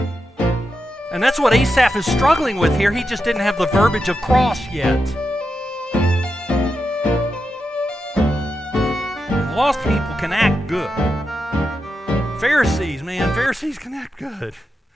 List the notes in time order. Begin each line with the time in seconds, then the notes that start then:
0.39 A#1 F3 A#3 D4 F4 A#4
0.70 D#5
0.97 D5
1.51 B1 B2 D3 G3 B3 F4 G4 B5
2.06 B1 B2 D3 G3 B3 F4 G4 G5
2.61 D2 D3 A3 C4 D4 F#4
2.93 F#5
3.19 D5
3.72 G1 G3 B3 F4 G4 B5
4.01 A5
4.28 D2 G3 B3 F4 G4 G5
4.56 A#1
4.83 C2 C3 D#3 G3 C4 D#4 G4
5.13 D5
5.40 C5
5.93 F2 C3 F3 A3 C4 F4 A4 A5
6.23 F5
6.49 C2 C3 F3 A3 C4 F4 A4 D#5
6.76 D5
7.04 A#1 F3 A#3 D4 F4 A#4
7.32 C5
7.60 D5
7.89 F5
8.16 D2 D3 A3 C4 D4 F#4 C5 F#5
8.72 A1 D3 A3 C4 D4 F#4 C5 F#5
9.16 D4 D5
9.28 G1 D3 G3 A#3 D4 G4 A#4
9.72 C4 C5
9.84 D2 D3 G3 A#3 D4 G4 A#4
10.29 A3 A4
10.40 G1 D3 G3 A#3 D4 G4
10.70 A3 A4
10.96 D2 D3 G3 A#3 D4 G4
11.26 A#3 A#4
11.52 D#2 D#3 G3 C#4 D#4 G4
11.82 G3 G4
12.08 A#1 D#3 G3 C#4 D#4 G4
12.63 D#2 D#3 G3 C#4 D#4 G4
13.19 A#1 D#3 G3 C#4 D#4 G4 G5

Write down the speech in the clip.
And that's what Asaph is struggling with here. He just didn't have the verbiage of cross yet. And lost people can act good. Pharisees, man, Pharisees can act good.